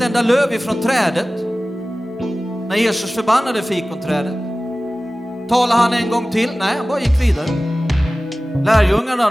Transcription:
Already playing: ambient pad E3 C#4 B4 C#5, fm electric piano F#3 B3 E4 A4
0.29 ambient pad B3 F#4 A4 E5
0.70 fm electric piano F#3 B3 E4 A4
2.19 fm electric piano F#3 B3 E4 A4
3.67 ambient pad G#5
4.07 fm electric piano F#3 B3 E4 A4
5.77 fm electric piano F#3 B3 E4 A4
5.99 fm electric piano F#3 B3 E4 A4
7.05 analog synth bass C#2, ambient pad E3 C#4 B4 D#5, kick, closed hi-hat, crash
7.46 analog synth bass C#2, fm electric piano E3 C#4 D#4 B4, closed hi-hat
7.90 analog synth bass C#2, snare, closed hi-hat
8.32 closed hi-hat
8.55 analog synth bass C#3
8.74 analog synth bass C#3, kick, closed hi-hat
8.96 fm electric piano E3

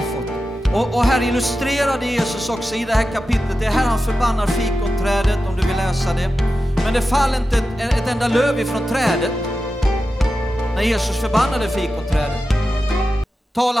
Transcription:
Already playing: upright bass A#1, grand piano A#3 D4 A4, resonator guitar played with a steel bar G4
0.27 grand piano A#3 D4 A4, ride
0.65 upright bass A1, grand piano A#3 D4 A4, kick, ride
1.03 upright bass A#1, grand piano A#3 D4 A4, resonator guitar played with a steel bar F4, kick, ride
1.41 grand piano A#3 D4 A4, ride
1.80 grand piano A#3 D4 A4, ride
2.17 grand piano A#3 D4 A4, snare, ride
2.56 grand piano A#3 D4 A4, ride
2.94 upright bass G1, grand piano A#3 D4 A4, kick, ride
3.32 upright bass F1, grand piano A3 F4 G4, kick, ride
3.71 grand piano A3 F4 G4, resonator guitar played with a steel bar D#4, ride
4.09 grand piano A3 F4 G4, ride
4.47 grand piano A3 F4 G4, resonator guitar played with a steel bar F4, snare, ride
4.85 grand piano A3 F4 G4, ride
5.24 upright bass G1, grand piano A3 F4 G4, kick, ride
5.62 upright bass F1, grand piano A3 F4 G4, resonator guitar played with a steel bar G4, kick, ride
6.00 grand piano A3 F4 G4, ride
6.38 grand piano A3 F4 G4, kick, ride
6.77 grand piano A3 F4 G4, snare, ride
7.15 grand piano A3 F4 G4, ride
7.53 upright bass A1, grand piano A3 F4 G4, kick, ride
7.91 upright bass A#1, grand piano A#3 D4 A4, violin section C5, kick, ride
8.29 grand piano A#3 D4 A4, resonator guitar played with a steel bar D4, ride
8.68 grand piano A#3 D4 A4, ride
9.05 grand piano A#3 D4 A4, resonator guitar played with a steel bar F4, snare, ride
9.44 grand piano A#3 D4 A4, ride
9.82 upright bass A1, grand piano A#3 D4 A4, resonator guitar played with a steel bar G4, kick, ride
10.20 upright bass A#1, grand piano A#3 D4 A4, kick, ride
10.24 resonator guitar played with a steel bar A4
10.58 grand piano A#3 D4 A4, ride
10.97 grand piano A#3 D4 A4, violin section D5, ride
11.35 grand piano A#3 D4 A4, snare, ride
11.74 grand piano A#3 D4 A4, ride
12.12 upright bass F1, grand piano A#3 D4 A4, violin section F5, kick, ride
12.49 upright bass G#1, grand piano G#3 C4 G4, violin section D#5, kick, ride
12.89 grand piano G#3 C4 G4, resonator guitar played with a steel bar G4, ride

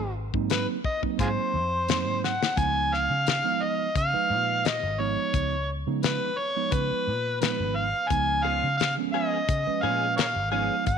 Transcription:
Already playing: fingered electric bass G#1, harmonica C5
0.34 fingered electric bass G#2, tine electric piano F#3 A#3 C4 D#4, kick
0.50 harmonica B4, snare, closed hi-hat
0.84 harmonica D#5, kick
1.02 tine electric piano F#3 A#3 C4 D#4, kick
1.19 fingered electric bass G#2, harmonica F4 G#4 C5, kick, closed hi-hat
1.38 muted fingered electric bass stroke
1.54 fingered electric bass F2
1.88 tine electric piano F#3 A#3 C4 D#4, snare, closed hi-hat
2.07 fingered electric bass G#2
2.24 harmonica F#5, snare
2.43 snare
2.57 fingered electric bass C#2, tine electric piano F3 G#3 B3 D#4, harmonica G#5, kick, closed hi-hat
2.94 harmonica F5, snare
3.10 fingered electric bass C#3
3.27 snare, closed hi-hat
3.44 tine electric piano F3 G#3 B3 D#4
3.63 harmonica D#5
3.95 fingered electric bass C#3, harmonica F5, kick, closed hi-hat
4.13 tine electric piano F3 G#3 D#4 B4, muted fingered electric bass stroke
4.30 fingered electric bass A#2
4.65 harmonica D#5, snare, closed hi-hat
4.83 fingered electric bass G#1
4.99 tine electric piano F3 G#3 B3 D#4, harmonica C#5
5.34 fingered electric bass C#2, kick, closed hi-hat
5.87 fingered electric bass C#3, tine electric piano F3 G#3 B3 D#4
6.03 harmonica B4, snare, closed hi-hat
6.38 harmonica C#5
6.56 tine electric piano F3 G#3 B3 D#4
6.72 fingered electric bass C#3, harmonica B4, kick, closed hi-hat
6.91 muted fingered electric bass stroke
7.07 fingered electric bass A#2
7.41 tine electric piano F3 G#3 B3 D#4, harmonica B4, snare, closed hi-hat
7.60 fingered electric bass G#1
7.76 harmonica F5
8.09 fingered electric bass C#2, tine electric piano F3 G#3 B3 D#4, harmonica G#5, kick, closed hi-hat
8.44 clean electric guitar F3 B3 C#4 G#4, harmonica F5
8.63 fingered electric bass C#3
8.77 harmonica F5, snare, closed hi-hat
8.97 tine electric piano F3 G#3 B3 C#4
9.13 clean electric guitar F3 B3 C#4 G#4, harmonica D#5
9.49 fingered electric bass C#3, kick, closed hi-hat
9.67 tine electric piano F3 G#3 C#4 B4, muted fingered electric bass stroke
9.82 fingered electric bass A#2, clean electric guitar F3 B3 C#4 G#4, harmonica F5
10.17 harmonica A#4 C#5 F5, snare, closed hi-hat
10.36 fingered electric bass G#1
10.51 tine electric piano F3 G#3 B3 D#4, clean electric guitar F3 B3 C#4 G#4, harmonica F5
10.86 fingered electric bass G#1, harmonica F#5, kick, closed hi-hat

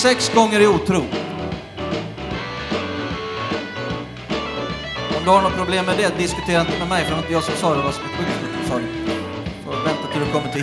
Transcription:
Already playing: fingered electric bass G2, lead electric guitar F#4 A4
0.19 fingered electric bass A2, overdriven electric guitar B3 D4 A4 C#5, lead electric guitar F#4, snare, ride
0.23 lead electric guitar A4
0.32 fingered electric bass G2, lead electric guitar A4, snare, ride
0.58 fingered electric bass B2, overdriven electric guitar B3 D4 A4 C#5, tonewheel organ D4 E4 F#4 G4 B4, snare, ride
0.72 fingered electric bass E1, kick, snare, ride
0.99 snare, ride
1.11 fingered electric bass G1, overdriven electric guitar E3 G3 D4 F#4, snare, ride
1.38 fingered electric bass E1, tonewheel organ D4 E4 F#4 G4 B4, snare, ride
1.52 fingered electric bass G1, kick, snare, ride
1.77 fingered electric bass E1, overdriven electric guitar E3 G3 D4 F#4, tonewheel organ D4 E4 F#4 G4 D5, snare, ride
1.91 fingered electric bass A1, snare, ride
2.17 fingered electric bass C#2, overdriven electric guitar E3 G3 D4 F#4, snare, ride
2.31 fingered electric bass B1, lead electric guitar B4 D5, kick, snare, ride
2.57 fingered electric bass D2, lead electric guitar B4 D5, snare, ride
2.70 fingered electric bass F#2, overdriven electric guitar B3 D4 A4 C#5, lead electric guitar D4 B4, snare, ride
2.97 fingered electric bass A2, tonewheel organ C#4 D4 F#4 A4 B4, lead electric guitar D4 B4, snare, ride
3.10 fingered electric bass G2, lead electric guitar F#4 A4, kick, snare, ride
3.37 fingered electric bass A2, overdriven electric guitar B3 D4 A4 C#5, lead electric guitar F#4 A4, snare, ride
3.50 fingered electric bass G2, lead electric guitar B4, snare, ride
3.76 fingered electric bass B2, overdriven electric guitar B3 D4 A4 C#5, tonewheel organ C#4 D4 F#4 A4 B4, snare, ride
3.90 fingered electric bass B1, kick, snare, ride
4.17 snare, ride
4.29 fingered electric bass D2, overdriven electric guitar B3 D4 A4 C#5, snare, ride
4.33 lead electric guitar D5
4.46 lead electric guitar E5
4.56 fingered electric bass B1, tonewheel organ C#4 D4 F#4 A4 B4, lead electric guitar D5, snare, ride
4.69 fingered electric bass D2, lead electric guitar D5, kick, snare, ride
4.84 lead electric guitar E5
4.96 fingered electric bass B1, overdriven electric guitar B3 D4 A4 C#5, lead electric guitar D5, snare, ride
5.09 fingered electric bass E2, lead electric guitar D5, snare, ride
5.24 lead electric guitar E5
5.35 fingered electric bass D#2, overdriven electric guitar B3 D4 A4 C#5, tonewheel organ D4 E4 F#4 G4 C#5, lead electric guitar D5, snare, ride
5.49 fingered electric bass E1, lead electric guitar B4, kick, snare, ride
5.75 fingered electric bass G1, snare, ride
5.88 fingered electric bass B1, overdriven electric guitar E3 G3 D4 F#4, snare, ride
6.15 fingered electric bass D2, tonewheel organ D4 E4 F#4 G4 B4, snare, ride
6.28 fingered electric bass C#2, lead electric guitar B5, kick, snare, ride
6.43 lead electric guitar A5
6.54 fingered electric bass D2, overdriven electric guitar E3 G3 D4 F#4, lead electric guitar F#5, snare, ride
6.68 fingered electric bass C#2, lead electric guitar E5, snare, ride
6.83 lead electric guitar F#5
6.93 fingered electric bass E2, overdriven electric guitar E3 G3 D4 F#4, tonewheel organ D4 E4 F#4 G4 B4, snare, ride
6.98 lead electric guitar E5
7.08 fingered electric bass E1, lead electric guitar D5, kick, snare, ride
7.23 lead electric guitar B4
7.34 lead electric guitar D5, snare, ride
7.47 fingered electric bass G1, overdriven electric guitar E3 G3 D4 F#4, lead electric guitar B4, snare, ride
7.62 lead electric guitar A4
7.73 fingered electric bass E1, tonewheel organ D4 E4 F#4 G4 B4, lead electric guitar F#4, snare, ride
7.87 fingered electric bass G1, lead electric guitar A4, kick, snare, ride
8.02 lead electric guitar E4
8.13 fingered electric bass E1, overdriven electric guitar E3 G3 D4 F#4, snare, ride
8.26 fingered electric bass A1, tonewheel organ D4 E4 F#4 G4 B4, snare, ride
8.53 fingered electric bass G1, overdriven electric guitar E3 G3 D4 F#4, snare, ride
8.67 fingered electric bass B1, kick, snare, ride
8.93 fingered electric bass D2, snare, ride
9.06 fingered electric bass F#2, overdriven electric guitar B3 D4 A4 C#5, snare, ride
9.33 fingered electric bass A2, snare, ride
9.46 fingered electric bass G2, kick, snare, ride
9.72 fingered electric bass A2, overdriven electric guitar B3 D4 A4 C#5, lead electric guitar D6, snare, ride
9.85 fingered electric bass G2, tonewheel organ C#4 D4 F#4 A4 B4, lead electric guitar B5, snare, ride
10.11 fingered electric bass B2, overdriven electric guitar B3 D4 A4 C#5, lead electric guitar A5, snare, ride
10.25 fingered electric bass B1, lead electric guitar F#5, kick, snare, ride
10.52 snare, ride

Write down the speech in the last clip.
sex gånger i otro. Om du har något problem med det, diskutera inte med mig, för det var inte jag som sa det, det var Smith Wigglesworth som sa det. Får vänta till du kommer till